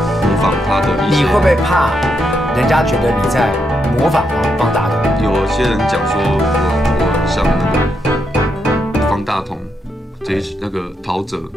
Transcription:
Already playing: A1 E3 F#3 B3
0.07 A3 A4 D5, high conga, low agogo
0.22 G1 E3 A3 E4 E5, cowbell, high conga, low timbale, low agogo
0.37 D3 A3, high conga
0.52 G3 G4 G5, cowbell, high conga, low agogo
0.67 B2 D3 G3 B3 B4 D5, high conga, low agogo
0.83 cowbell, high conga, low timbale
0.97 D2 G3 G4 G5, high conga, low agogo
1.12 D3 B3, cowbell, high conga, low agogo
1.27 C#2 B3 B4 D5, high conga, low agogo
1.42 D2 B3 B4 D5, cowbell, high conga, low timbale, low agogo
1.58 E3 B3 E4 E5, cowbell, high conga
1.72 E3 F#3 A3, cowbell, high conga, low agogo
1.87 F#3 A3 D4 A4 D5, cowbell, high conga, low agogo
2.03 cowbell, high conga, low timbale, low agogo
2.18 D2 E3 F#3 B3 E4 E5, cowbell, high conga, low agogo
2.33 cowbell, high conga
2.48 A3 A4 D5, high conga, low agogo
2.63 G1 E3 A3 E4 E5, cowbell, high conga, low timbale, low agogo
2.78 D3 A3, high conga
2.93 G3 G4 G5, cowbell, high conga, low agogo
3.08 D3 B3 B4 D5, high conga, low agogo
3.23 cowbell, high bongo, high conga, low timbale
3.39 D2 G3 A3 G4 G5, low bongo, high conga, low agogo
3.54 D3 A3, cowbell, high conga, low agogo
3.69 C#2 B3 B4 D5, high conga, low agogo
3.84 D2 B3 B4 D5, cowbell, high conga, low timbale, low agogo
3.99 E3 B3 E4 E5, cowbell, low bongo
4.14 E3 F#3 A3, cowbell, high conga, low agogo, claves
4.29 F#3 A3 D4 A4 D5, cowbell, high conga, low agogo
4.44 cowbell, high conga, low timbale, low agogo, claves
4.59 A1 E3 F#3 B3 E4 E5, cowbell, high conga, low agogo
4.74 cowbell, high conga
4.89 A3 A4 D5, high conga, low agogo
5.04 G1 E3 A3 E4 E5, cowbell, high conga, low timbale, low agogo, claves
5.20 D3 A3, high conga
5.34 G3 G4 G5, cowbell, high conga, low agogo
5.49 B3 B4 D5, high conga, low agogo, claves
5.64 cowbell, high conga, low timbale
5.79 D2 G3 G4 G5, high conga, low agogo
5.94 D3 B3, cowbell, high conga, low agogo
6.09 C#2 B3 B4 D5, high conga, low agogo, claves
6.24 D2 B3 B4 D5, cowbell, high conga, low timbale, low agogo
6.39 E3 F#3 B3 E4 E5, cowbell
6.54 cowbell, high conga, low agogo, claves
6.69 E3 F#3 A3 A4 D5, cowbell, high conga, low agogo
6.85 cowbell, high conga, low timbale, low agogo, claves
6.99 A1 E3 F#3 A3 D4 E4 E5, cowbell, high conga, low agogo
7.14 cowbell, high conga
7.29 A3 A4 D5, high conga, low agogo
7.44 G1 E3 B3 E4 E5, cowbell, high conga, low timbale, low agogo, claves
7.60 D3 A3, high conga
7.74 G1 G3 A3 B3 G4 A4 B4, cowbell, high conga, high timbale, claves
8.05 G1 G3 A3 B3 G4 A4 B4, cowbell, high conga, high timbale, claves
8.34 G1 G3 A3 B3 G4 A4 B4, cowbell, high conga, high timbale, claves
8.50 G3
8.65 G1 G3 A3 B3 G4 A4 B4, cowbell, high conga, high timbale, claves
8.94 D2 D3 A3 D4 E4 F#4 A4, low bongo, low conga, low timbale, claves

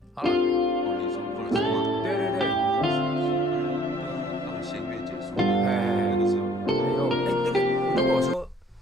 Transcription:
0.22 G3 A3 C4 D4 F4 G4 A4
1.50 A2 A3 C4 C#4 E4 G4 A4
1.56 C#4 A4
2.14 G4
2.41 G4
2.78 D3 F3 C4 D4 E5
2.83 F4 A4
5.36 G2 G3 A3 B3 D4 F4 G4 A4
6.66 C3 F3 A#3 C4 D4 F4 G4 A4
7.11 A#4
7.55 G4
7.94 C3 A3 C4 F4 G#4 C5
8.03 A4

